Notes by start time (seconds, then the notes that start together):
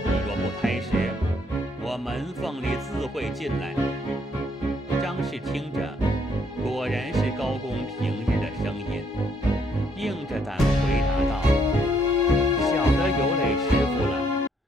Already playing: C#3 A4 C#5
0.06 F#1 F#2 A3 C#4, taiko
0.35 F#1 F#2 A3 C#4 F#4
0.64 F#1 F#2 A3, taiko high
0.92 F#1 F#2 A3 C#4 E4, taiko high
1.22 F#1 F#2 A3 C#4, taiko low
1.50 C#2 C#3 G#3 C#4 F4 G#4, taiko
1.78 C#2 C#3 C#4 D#4
2.07 C#2 C#3 C#4 F4
2.36 C#2 C#3 C#4
2.64 C#2 C#3 C#4 F4
2.92 C#2 C#3 C#4 D#4
3.20 C#2 C#3 C#4 F4
3.49 C#2 C#3 C#4
3.77 C#2 C#3 C#4 F4
4.05 C#2 C#3 C#4 D#4
4.33 C#2 C#3 C#4 F4
4.61 C#2 C#3 C#4
4.89 C#2 C#3 C#4 F4
5.17 C#2 C#3 C#4 D#4
5.44 C#2 C#3 C#4 F4
5.72 C#2 C#3 C#4
6.01 G#1 G#2 B3 D#4 G#4, taiko
6.29 G#1 G#2 B3 C#4
6.56 G#1 G#2 B3 D#4
6.85 G#1 G#2 B3
7.13 G#1 G#2 B3 D#4
7.40 G#1 G#2 B3 C#4
7.70 G#1 G#2 B3 D#4
7.98 G#1 G#2 B3
8.27 G#1 G#2 B3 D#4, taiko
8.57 G#1 G#2 B3 C#4
8.85 G#1 G#2 B3 D#4
9.14 G#1 G#2 B3
9.43 G#1 G#2 B3 D#4, taiko
9.72 G#1 G#2 B3 C#4
10.02 G#1 G#2 B3 D#4
10.29 G#1 G#2 B3
10.59 C#2 C#3 C#4 C#5 F5 G#5, concert bass drum, taiko, crash, impact
10.88 C#2 C#3 G#4
11.16 C#2 C#3 F4
11.44 C#2 C#3 D#4 C#5, taiko
11.72 C#2 C#3 F4 G#4, taiko low-mid
12.00 C#5
12.29 C#2 C#3 C#5, taiko
12.57 C#2 C#3 D#4 G#4
12.85 C#2 C#3 C#4 C#5, taiko
13.14 C#2 C#3 G#4
13.42 C#2 C#3 F4 A4
13.69 C#2 C#3 B3 G#4 C#5, taiko
13.98 C#2 C#3 C#4 F4 G#4, taiko low-mid